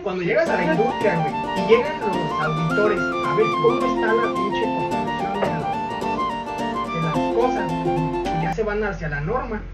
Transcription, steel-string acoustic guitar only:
0.46 G2 D3 G3 A3 A#3 D4
0.62 G3 A3 A#3 D4
0.72 G3 A3 A#3 D4
0.88 G3 A3 A#3 D4
1.01 G2 D3 G3 A3 A#3 D4
1.15 G3 A3 A#3 D4
1.28 G3 A3 A#3 D4
1.43 G3 A3 A#3 D4
1.56 G2 D3 G3 A3 A#3 D4
1.72 G3 A3 A#3 D4
1.85 G3 A3 A#3 D4
2.01 G3 A3 A#3 D4
2.13 G2 D3 G3 A3 A#3 D4
2.29 G3 A3 A#3 D4
2.42 G3 A3 A#3 D4
2.56 G3 A3 A#3 D4
2.69 F3 A3 C4 F4
2.83 A3 C4 F4
2.97 F3 A3 C4 F4
3.12 A3 C4 F4
3.23 F3 A3 C4 F4
3.40 A3 C4 F4
3.52 F3 A3 C4 F4
3.68 A3 C4 F4
3.80 F3 A3 C4 F4
3.96 A3 C4 F4
4.08 F3 A3 C4 F4
4.23 A3 C4 F4
4.35 F3 A3 C4 F4
4.50 A3 C4 F4
4.62 F3 A3 C4 F4
4.79 A3 C4 F4
4.91 G2 D3 G3 A3 A#3 D4
5.07 G3 A3 A#3 D4
5.19 G3 A3 A#3 D4
5.34 G3 A3 A#3 D4
5.44 G2 D3 G3 A3 A#3 D4
5.60 G3 A3 A#3 D4
5.72 G3 A3 A#3 D4
5.90 G3 A3 A#3 D4
6.01 G2 D3 G3 A3 A#3 D4
6.19 G3 A3 A#3 D4
6.30 G3 A3 A#3 D4
6.46 G3 A3 A#3 D4
6.58 G2 D3 G3 A3 A#3 D4
6.74 G3 A3 A#3 D4
6.84 G3 A3 A#3 D4
7.02 G3 A3 A#3 D4
7.14 F3 A3 C4 F4
7.30 A3 C4 F4
7.41 F3 A3 C4 F4
7.56 A3 C4 F4
7.69 F3 A3 C4 F4
7.85 A3 C4 F4
7.96 F3 A3 C4 F4
8.13 A3 C4 F4
8.25 G3 A#3 D4 G4
8.40 A#3 D4 G4

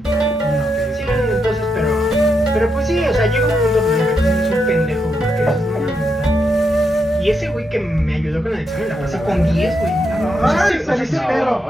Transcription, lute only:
0.05 D4
0.12 C#4
0.20 D4
0.40 C#4
1.02 C#4
1.07 B3
1.44 A3
2.11 D4
2.46 C#4
2.97 C#4
3.14 B3
3.49 A3
3.99 B3
4.17 C#4
4.51 B3
5.13 C#4
5.21 B3
5.88 C#4
6.24 D4

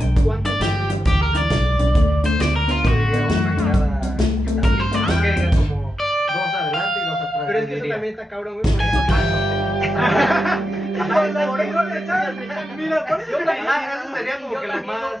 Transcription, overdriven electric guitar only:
0.02 G5
0.46 D5
0.62 G4
1.07 G4
1.23 A#4
1.37 D5
2.26 C5
2.41 D5
2.56 A#4
2.71 F4
2.87 F#4
4.65 A#4
4.80 C5
4.94 D5
5.10 G5
6.00 D5
6.29 G5
6.74 F5
8.80 G#5
9.10 G5

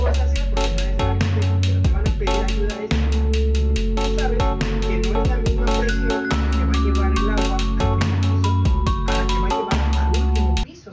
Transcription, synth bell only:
5.82 G#6
5.89 F#6
6.25 F#6
6.32 E6
6.74 D6
7.17 C#6
8.44 B5
8.86 C#6
9.29 B5
9.51 A5

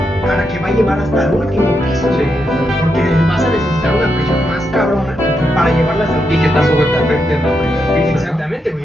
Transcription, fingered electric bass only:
Already playing: G1
0.22 F#1
0.42 A1
0.67 B1
0.87 D2
1.32 G1
1.57 B1
1.77 C2
2.02 B1
2.22 C2
2.47 A1
2.67 G1
3.11 G1
3.57 D2
3.82 C2
4.02 B1
4.27 C2
4.47 A1
4.93 C2
5.18 A#1
5.38 B1
5.64 C2
5.83 A1
6.09 G1
6.29 F#1
6.73 B1
6.98 D#2
7.18 E2
7.44 D2
7.63 C2
8.09 B1

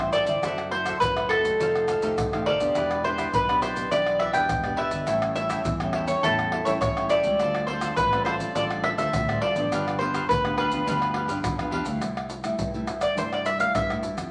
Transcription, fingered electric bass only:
0.27 G1
0.42 F#1
1.01 F#1
1.60 F1
2.02 F1
2.18 B1
2.33 A1
2.47 G1
2.60 F1
2.76 E1
3.34 B1
3.92 B1
4.34 E1
4.50 E1
4.92 G1
5.08 A1
5.65 E2
6.23 E2
6.66 A1
6.81 A1
7.24 C#2
7.39 D2
7.98 A1
8.55 A1
8.98 D2
9.13 D2
9.56 A1
9.71 G1
10.29 D2
10.87 D2
11.29 G1
11.44 G1
11.60 F2
11.73 E2
11.87 D2
12.02 C2
12.59 C2
13.17 G2
13.75 G2
14.17 F2

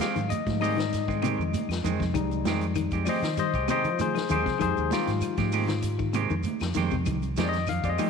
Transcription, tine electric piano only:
0.01 F5
0.30 D#5
0.60 G3 G#3 D#4 D#5
2.15 G3 G#3 D#4
3.05 C5 D5
3.09 D#5
3.39 C5 D#5
3.70 C5 D#5
4.01 G#4 C5
4.31 G#4 C5
4.60 G#3 D#4 G4 G#4 C5
4.93 F4
7.44 D5
7.49 D#5
7.69 F5
7.85 D5
7.89 D#5
7.98 G3 G#3 D#4

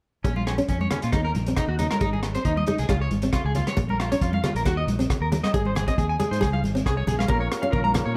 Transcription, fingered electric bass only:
0.24 A#1
0.69 F2
1.04 A#2
1.13 D#2
1.35 A#1
1.68 D#2
2.01 G#1
2.45 D#2
2.79 C2
2.89 C#2
3.11 G#1
3.45 C#2
3.77 A#1
4.21 F2
4.55 A#1
4.66 D#2
4.87 A#1
5.20 D#2
5.54 G#1
5.98 D#2
6.31 G#2
6.42 C#2
6.63 G#1
6.86 C2
7.07 A#1
7.29 A#1
7.73 A#1
8.06 A#2

